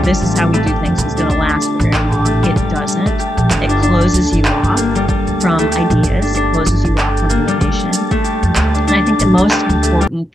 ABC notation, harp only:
X:1
M:4/4
L:1/16
Q:"Swing 16ths" 1/4=95
K:Gm
V:1 name="Harp"
G, z2 A, G3 D D z3 G2 A, G, | G, z2 A, G3 D D z3 G2 B, G, | G, z2 A, G3 D D z3 G2 B, G, | G, z2 A, G3 D D z3 G2 A, G, |]